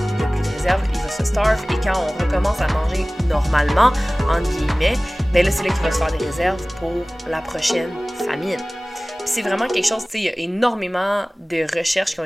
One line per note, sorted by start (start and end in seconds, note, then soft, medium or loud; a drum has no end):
0.00 0.51 G#2 loud
0.00 0.17 B3 medium
0.00 3.56 B3 medium
0.00 0.17 F#4 medium
0.00 0.17 G#4 medium
0.00 0.17 A#4 medium
0.00 2.19 A#4 medium
0.00 3.16 F#5 medium
0.00 6.18 F#5 medium
0.09 closed hi-hat medium
0.09 muted conga soft
0.09 cabasa soft
0.19 1.67 B3 medium
0.19 1.67 F#4 medium
0.19 1.67 G#4 medium
0.19 1.67 A#4 medium
0.19 kick loud
0.19 closed hi-hat medium
0.19 cabasa soft
0.34 0.36 G#5 medium
0.44 open hi-hat loud
0.44 cabasa medium
0.58 0.75 F#1 loud
0.58 closed hi-hat medium
0.58 low conga medium
0.58 cabasa soft
0.69 kick loud
0.69 clap loud
0.69 closed hi-hat medium
0.69 cabasa soft
0.83 0.91 G#1 medium
0.83 high conga medium
0.83 cabasa soft
0.94 1.04 D#1 medium
0.94 1.00 G#5 medium
0.94 open hi-hat medium
0.94 muted conga medium
0.94 cabasa medium
1.09 1.13 D#5 medium
1.09 closed hi-hat medium
1.09 cabasa soft
1.19 1.25 G#4 medium
1.19 kick loud
1.19 closed hi-hat medium
1.19 cabasa soft
1.33 high conga medium
1.44 1.54 G#1 medium
1.44 1.53 F#4 loud
1.44 open hi-hat loud
1.44 low conga medium
1.44 cabasa medium
1.58 clap soft
1.58 closed hi-hat medium
1.58 cabasa soft
1.69 2.17 B3 medium
1.69 2.17 F#4 medium
1.69 2.17 G#4 medium
1.69 2.17 A#4 medium
1.69 kick loud
1.69 clap loud
1.69 closed hi-hat medium
1.69 cabasa soft
1.84 1.86 G#5 medium
1.84 high conga medium
1.84 cabasa soft
1.94 open hi-hat medium
1.94 cabasa medium
2.09 closed hi-hat medium
2.09 cabasa soft
2.19 2.51 B1 medium
2.19 3.67 D4 medium
2.19 6.19 D4 medium
2.19 3.67 A4 medium
2.19 3.67 B4 medium
2.19 3.67 C#5 medium
2.19 kick loud
2.19 closed hi-hat medium
2.19 cabasa soft
2.33 muted conga medium
2.44 2.50 G#5 medium
2.44 open hi-hat loud
2.44 cabasa medium
2.58 2.75 A1 loud
2.58 2.63 D5 medium
2.58 closed hi-hat medium
2.58 low conga medium
2.58 cabasa soft
2.63 7.51 C#5 medium
2.69 2.75 G#4 medium
2.69 kick loud
2.69 clap loud
2.69 closed hi-hat medium
2.69 cabasa soft
2.84 2.91 B1 medium
2.84 high conga medium
2.84 cabasa soft
2.95 3.04 F#1 medium
2.95 3.03 F#4 loud
2.95 open hi-hat medium
2.95 muted conga soft
2.95 cabasa medium
3.09 6.20 A5 medium
3.09 closed hi-hat medium
3.09 cabasa soft
3.19 3.76 B1 loud
3.19 kick loud
3.19 closed hi-hat medium
3.19 cabasa soft
3.33 3.36 G#5 medium
3.33 high conga medium
3.44 open hi-hat loud
3.44 low conga medium
3.44 cabasa medium
3.59 closed hi-hat medium
3.59 cabasa soft
3.69 4.17 D4 medium
3.69 4.17 A4 medium
3.69 4.17 B4 medium
3.69 4.17 C#5 medium
3.69 kick loud
3.69 clap loud
3.69 closed hi-hat medium
3.69 cabasa soft
3.84 high conga medium
3.84 cabasa soft
3.94 4.51 F#1 loud
3.94 4.00 G#5 medium
3.94 open hi-hat medium
3.94 cabasa medium
4.09 4.13 D5 medium
4.09 closed hi-hat medium
4.09 muted conga medium
4.09 cabasa soft
4.19 5.67 D4 medium
4.19 4.25 G#4 medium
4.19 5.67 A4 medium
4.19 5.67 B4 medium
4.19 5.67 C#5 medium
4.19 kick loud
4.19 closed hi-hat medium
4.19 cabasa soft
4.34 closed hi-hat soft
4.34 muted conga medium
4.34 cabasa soft
4.45 4.53 F#4 loud
4.45 open hi-hat loud
4.45 cabasa medium
4.58 4.75 A1 loud
4.58 closed hi-hat medium
4.58 low conga medium
4.58 cabasa soft
4.69 kick loud
4.69 clap loud
4.69 closed hi-hat medium
4.69 cabasa soft
4.84 4.91 B1 medium
4.84 4.86 G#5 medium
4.84 closed hi-hat soft
4.84 high conga medium
4.84 cabasa soft
4.94 5.04 F#1 medium
4.94 open hi-hat medium
4.94 muted conga medium
4.94 cabasa medium
5.09 closed hi-hat medium
5.09 cabasa soft
5.19 kick loud
5.19 closed hi-hat medium
5.19 muted conga medium
5.19 cabasa soft
5.33 high conga medium
5.33 low conga medium
5.33 cabasa soft
5.44 5.54 B1 medium
5.44 5.48 G#4 medium
5.44 open hi-hat loud
5.44 low conga loud
5.44 cabasa medium
5.58 5.63 G#4 medium
5.58 clap soft
5.58 closed hi-hat medium
5.58 cabasa soft
5.69 5.75 G#5 loud
5.69 kick loud
5.69 clap loud
5.69 closed hi-hat medium
5.69 cabasa soft
5.83 6.17 D4 medium
5.83 6.17 A4 medium
5.83 6.17 B4 medium
5.83 6.17 C#5 loud
5.83 high conga medium
5.83 cabasa soft
5.95 6.04 B1 loud
5.95 5.98 B4 loud
5.95 open hi-hat medium
5.95 cabasa medium
6.09 6.16 A1 medium
6.09 closed hi-hat medium
6.09 cabasa soft
6.19 7.67 B3 medium
6.19 10.06 B3 medium
6.19 7.67 F#4 medium
6.19 7.67 G#4 medium
6.19 6.25 G#4 medium
6.19 7.67 A#4 medium
6.19 10.06 F#5 medium
6.19 closed hi-hat medium
6.19 crash medium
6.19 impact medium
6.44 6.53 F#4 loud
6.44 10.06 A#4 medium
6.59 closed hi-hat medium
6.68 10.06 F#5 medium
6.68 closed hi-hat medium
6.84 6.86 G#5 medium
7.09 closed hi-hat medium
7.20 closed hi-hat medium
7.44 7.50 G#5 medium
7.59 7.63 D#5 medium
7.59 closed hi-hat medium
7.69 8.17 B3 medium
7.69 8.17 F#4 medium
7.69 8.17 G#4 medium
7.69 7.75 G#4 medium
7.69 8.17 A#4 medium
7.69 10.06 G#5 medium
7.69 closed hi-hat medium
7.95 8.03 F#4 loud
8.09 closed hi-hat medium
8.19 9.67 B3 medium
8.19 9.67 F#4 medium
8.19 9.67 G#4 medium
8.19 9.67 A#4 medium
8.19 closed hi-hat medium
8.34 8.36 G#5 medium
8.59 closed hi-hat medium
8.70 closed hi-hat medium
8.95 9.00 G#5 medium
9.09 9.13 D#5 medium
9.09 closed hi-hat medium
9.20 9.25 G#4 medium
9.20 closed hi-hat medium
9.44 9.53 F#4 loud
9.59 closed hi-hat medium
9.69 10.06 B3 medium
9.69 10.06 F#4 medium
9.69 10.06 G#4 medium
9.69 10.06 A#4 medium
9.69 closed hi-hat medium
9.84 9.86 G#5 medium